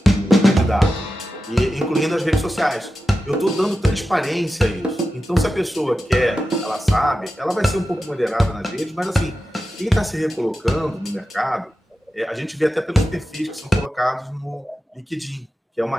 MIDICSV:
0, 0, Header, 1, 2, 480
1, 0, Start_track
1, 0, Tempo, 759494
1, 516, Time_signature, 4, 2, 24, 8
1, 8756, End_track
2, 0, Start_track
2, 0, Title_t, "Drums"
2, 39, Note_on_c, 9, 36, 120
2, 42, Note_on_c, 9, 38, 67
2, 102, Note_off_c, 9, 36, 0
2, 105, Note_off_c, 9, 38, 0
2, 195, Note_on_c, 9, 60, 85
2, 201, Note_on_c, 9, 38, 72
2, 258, Note_off_c, 9, 60, 0
2, 264, Note_off_c, 9, 38, 0
2, 280, Note_on_c, 9, 38, 75
2, 284, Note_on_c, 9, 61, 73
2, 343, Note_off_c, 9, 38, 0
2, 348, Note_off_c, 9, 61, 0
2, 359, Note_on_c, 9, 43, 104
2, 422, Note_off_c, 9, 43, 0
2, 517, Note_on_c, 9, 36, 120
2, 517, Note_on_c, 9, 49, 91
2, 522, Note_on_c, 9, 60, 66
2, 580, Note_off_c, 9, 36, 0
2, 580, Note_off_c, 9, 49, 0
2, 585, Note_off_c, 9, 60, 0
2, 758, Note_on_c, 9, 42, 67
2, 821, Note_off_c, 9, 42, 0
2, 908, Note_on_c, 9, 42, 41
2, 971, Note_off_c, 9, 42, 0
2, 994, Note_on_c, 9, 42, 69
2, 995, Note_on_c, 9, 36, 98
2, 996, Note_on_c, 9, 37, 91
2, 1057, Note_off_c, 9, 42, 0
2, 1059, Note_off_c, 9, 36, 0
2, 1059, Note_off_c, 9, 37, 0
2, 1145, Note_on_c, 9, 60, 86
2, 1209, Note_off_c, 9, 60, 0
2, 1233, Note_on_c, 9, 42, 75
2, 1236, Note_on_c, 9, 61, 72
2, 1296, Note_off_c, 9, 42, 0
2, 1299, Note_off_c, 9, 61, 0
2, 1388, Note_on_c, 9, 42, 49
2, 1451, Note_off_c, 9, 42, 0
2, 1472, Note_on_c, 9, 60, 84
2, 1473, Note_on_c, 9, 42, 83
2, 1474, Note_on_c, 9, 36, 101
2, 1535, Note_off_c, 9, 60, 0
2, 1536, Note_off_c, 9, 42, 0
2, 1537, Note_off_c, 9, 36, 0
2, 1629, Note_on_c, 9, 37, 57
2, 1692, Note_off_c, 9, 37, 0
2, 1712, Note_on_c, 9, 42, 66
2, 1775, Note_off_c, 9, 42, 0
2, 1866, Note_on_c, 9, 42, 46
2, 1929, Note_off_c, 9, 42, 0
2, 1951, Note_on_c, 9, 42, 69
2, 1953, Note_on_c, 9, 36, 113
2, 1955, Note_on_c, 9, 37, 102
2, 2014, Note_off_c, 9, 42, 0
2, 2016, Note_off_c, 9, 36, 0
2, 2018, Note_off_c, 9, 37, 0
2, 2105, Note_on_c, 9, 60, 90
2, 2169, Note_off_c, 9, 60, 0
2, 2192, Note_on_c, 9, 46, 89
2, 2194, Note_on_c, 9, 61, 71
2, 2255, Note_off_c, 9, 46, 0
2, 2257, Note_off_c, 9, 61, 0
2, 2347, Note_on_c, 9, 42, 44
2, 2410, Note_off_c, 9, 42, 0
2, 2433, Note_on_c, 9, 36, 127
2, 2434, Note_on_c, 9, 60, 65
2, 2435, Note_on_c, 9, 42, 92
2, 2496, Note_off_c, 9, 36, 0
2, 2497, Note_off_c, 9, 60, 0
2, 2498, Note_off_c, 9, 42, 0
2, 2675, Note_on_c, 9, 42, 61
2, 2738, Note_off_c, 9, 42, 0
2, 2826, Note_on_c, 9, 42, 47
2, 2889, Note_off_c, 9, 42, 0
2, 2913, Note_on_c, 9, 36, 87
2, 2914, Note_on_c, 9, 42, 81
2, 2915, Note_on_c, 9, 37, 102
2, 2976, Note_off_c, 9, 36, 0
2, 2977, Note_off_c, 9, 42, 0
2, 2979, Note_off_c, 9, 37, 0
2, 3063, Note_on_c, 9, 60, 84
2, 3127, Note_off_c, 9, 60, 0
2, 3153, Note_on_c, 9, 42, 66
2, 3155, Note_on_c, 9, 61, 73
2, 3216, Note_off_c, 9, 42, 0
2, 3218, Note_off_c, 9, 61, 0
2, 3307, Note_on_c, 9, 42, 44
2, 3370, Note_off_c, 9, 42, 0
2, 3392, Note_on_c, 9, 36, 88
2, 3392, Note_on_c, 9, 42, 77
2, 3395, Note_on_c, 9, 60, 76
2, 3455, Note_off_c, 9, 36, 0
2, 3455, Note_off_c, 9, 42, 0
2, 3458, Note_off_c, 9, 60, 0
2, 3632, Note_on_c, 9, 42, 60
2, 3695, Note_off_c, 9, 42, 0
2, 3783, Note_on_c, 9, 42, 44
2, 3846, Note_off_c, 9, 42, 0
2, 3867, Note_on_c, 9, 42, 81
2, 3871, Note_on_c, 9, 36, 104
2, 3872, Note_on_c, 9, 37, 115
2, 3931, Note_off_c, 9, 42, 0
2, 3934, Note_off_c, 9, 36, 0
2, 3935, Note_off_c, 9, 37, 0
2, 4028, Note_on_c, 9, 60, 84
2, 4092, Note_off_c, 9, 60, 0
2, 4109, Note_on_c, 9, 46, 84
2, 4121, Note_on_c, 9, 61, 75
2, 4172, Note_off_c, 9, 46, 0
2, 4184, Note_off_c, 9, 61, 0
2, 4263, Note_on_c, 9, 42, 42
2, 4326, Note_off_c, 9, 42, 0
2, 4349, Note_on_c, 9, 42, 89
2, 4350, Note_on_c, 9, 36, 126
2, 4412, Note_off_c, 9, 42, 0
2, 4413, Note_off_c, 9, 36, 0
2, 4591, Note_on_c, 9, 42, 64
2, 4654, Note_off_c, 9, 42, 0
2, 4742, Note_on_c, 9, 42, 43
2, 4805, Note_off_c, 9, 42, 0
2, 4830, Note_on_c, 9, 36, 100
2, 4830, Note_on_c, 9, 42, 74
2, 4832, Note_on_c, 9, 37, 103
2, 4893, Note_off_c, 9, 36, 0
2, 4894, Note_off_c, 9, 42, 0
2, 4895, Note_off_c, 9, 37, 0
2, 5067, Note_on_c, 9, 42, 63
2, 5130, Note_off_c, 9, 42, 0
2, 5225, Note_on_c, 9, 42, 47
2, 5288, Note_off_c, 9, 42, 0
2, 5309, Note_on_c, 9, 36, 99
2, 5309, Note_on_c, 9, 42, 76
2, 5372, Note_off_c, 9, 36, 0
2, 5372, Note_off_c, 9, 42, 0
2, 5465, Note_on_c, 9, 37, 65
2, 5528, Note_off_c, 9, 37, 0
2, 5549, Note_on_c, 9, 42, 61
2, 5612, Note_off_c, 9, 42, 0
2, 5702, Note_on_c, 9, 42, 48
2, 5765, Note_off_c, 9, 42, 0
2, 5785, Note_on_c, 9, 42, 74
2, 5788, Note_on_c, 9, 36, 109
2, 5790, Note_on_c, 9, 37, 98
2, 5848, Note_off_c, 9, 42, 0
2, 5851, Note_off_c, 9, 36, 0
2, 5853, Note_off_c, 9, 37, 0
2, 6031, Note_on_c, 9, 46, 88
2, 6036, Note_on_c, 9, 37, 61
2, 6094, Note_off_c, 9, 46, 0
2, 6099, Note_off_c, 9, 37, 0
2, 6181, Note_on_c, 9, 42, 46
2, 6245, Note_off_c, 9, 42, 0
2, 6268, Note_on_c, 9, 42, 95
2, 6269, Note_on_c, 9, 36, 120
2, 6332, Note_off_c, 9, 36, 0
2, 6332, Note_off_c, 9, 42, 0
2, 6510, Note_on_c, 9, 42, 70
2, 6573, Note_off_c, 9, 42, 0
2, 6660, Note_on_c, 9, 42, 47
2, 6723, Note_off_c, 9, 42, 0
2, 6749, Note_on_c, 9, 42, 71
2, 6750, Note_on_c, 9, 36, 91
2, 6751, Note_on_c, 9, 37, 97
2, 6813, Note_off_c, 9, 36, 0
2, 6813, Note_off_c, 9, 42, 0
2, 6814, Note_off_c, 9, 37, 0
2, 6987, Note_on_c, 9, 42, 66
2, 7050, Note_off_c, 9, 42, 0
2, 7142, Note_on_c, 9, 42, 49
2, 7205, Note_off_c, 9, 42, 0
2, 8191, Note_on_c, 9, 36, 125
2, 8191, Note_on_c, 9, 42, 105
2, 8198, Note_on_c, 9, 60, 72
2, 8254, Note_off_c, 9, 36, 0
2, 8254, Note_off_c, 9, 42, 0
2, 8262, Note_off_c, 9, 60, 0
2, 8432, Note_on_c, 9, 42, 73
2, 8495, Note_off_c, 9, 42, 0
2, 8583, Note_on_c, 9, 42, 49
2, 8646, Note_off_c, 9, 42, 0
2, 8672, Note_on_c, 9, 36, 97
2, 8672, Note_on_c, 9, 42, 82
2, 8673, Note_on_c, 9, 37, 124
2, 8735, Note_off_c, 9, 42, 0
2, 8736, Note_off_c, 9, 36, 0
2, 8736, Note_off_c, 9, 37, 0
2, 8756, End_track
0, 0, End_of_file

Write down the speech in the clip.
do candidato, e incluindo as redes sociais. Eu estou dando transparência a isso. Então, se a pessoa quer, ela sabe, ela vai ser um pouco moderada nas redes, mas assim, quem está se recolocando no mercado, é, a gente vê até pelos perfis que são colocados no LinkedIn, que é uma